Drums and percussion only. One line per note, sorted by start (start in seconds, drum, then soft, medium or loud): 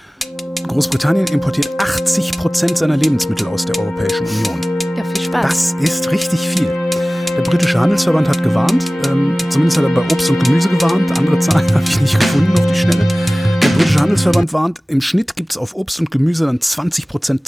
0.21 closed hi-hat medium
0.39 closed hi-hat soft
0.57 closed hi-hat medium
0.92 closed hi-hat medium
1.27 closed hi-hat medium
1.63 closed hi-hat medium
1.80 closed hi-hat soft
1.98 closed hi-hat medium
2.33 closed hi-hat medium
2.68 closed hi-hat medium
3.04 closed hi-hat medium
3.21 closed hi-hat soft
3.39 closed hi-hat medium
3.74 closed hi-hat medium
4.09 closed hi-hat medium
4.45 closed hi-hat medium
4.63 closed hi-hat soft
4.80 closed hi-hat medium
5.15 closed hi-hat medium
5.25 closed hi-hat soft
5.51 closed hi-hat medium
5.86 closed hi-hat medium
6.04 closed hi-hat soft
6.21 closed hi-hat medium
6.57 closed hi-hat medium
6.92 closed hi-hat medium
7.27 closed hi-hat medium
7.45 closed hi-hat soft
7.63 closed hi-hat medium
8.33 closed hi-hat medium
8.69 closed hi-hat medium
8.86 closed hi-hat soft
9.04 closed hi-hat medium
9.39 closed hi-hat medium
9.75 closed hi-hat medium
10.10 closed hi-hat medium
10.19 closed hi-hat soft
10.27 closed hi-hat soft
10.45 closed hi-hat medium
10.80 closed hi-hat medium
10.89 closed hi-hat soft
11.15 closed hi-hat medium
11.51 closed hi-hat medium
11.51 mid tom medium
11.68 closed hi-hat soft
11.68 mid tom medium
11.86 closed hi-hat medium
11.95 mid tom medium
12.13 mid tom medium
12.21 snare loud
12.21 closed hi-hat medium
12.39 mid tom medium
12.56 closed hi-hat medium
12.56 mid tom medium
12.83 mid tom medium
12.92 closed hi-hat medium
13.01 mid tom medium
13.10 closed hi-hat soft
13.27 closed hi-hat medium
13.27 mid tom medium
13.45 mid tom medium
13.62 snare loud
13.62 closed hi-hat medium
13.72 mid tom medium
13.80 snare medium
13.89 mid tom medium
13.98 closed hi-hat medium
14.16 mid tom soft
14.34 closed hi-hat medium
14.34 mid tom medium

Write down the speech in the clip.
Großbritannien importiert 80 Prozent seiner Lebensmittel aus der Europäischen Union. Ja, viel Spaß. Das ist richtig viel. Der britische Handelsverband hat gewarnt, ähm, zumindest hat er bei Obst und Gemüse gewarnt, andere Zahlen habe ich nicht gefunden auf die Schnelle. Der britische Handelsverband warnt, im Schnitt gibt es auf Obst und Gemüse dann 20 Prozent